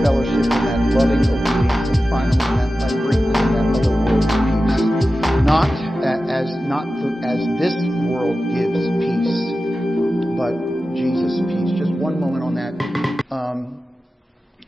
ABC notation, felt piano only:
X:1
M:4/4
L:1/16
Q:"Swing 16ths" 1/4=127
K:Gdor
V:1 name="Felt piano"
B,4 z12 | z8 z2 A,6 | D6 z2 E2 G6 | z2 F6 z8 |
z8 G B4- B B2- | B2 z2 E6 z4 F2- | F4 z12 |]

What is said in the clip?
fellowship, in that loving obedience, and finally, in that, and briefly, in that otherworldly peace. Not as, not as this world gives peace, but Jesus' peace. Just one moment on that. Um,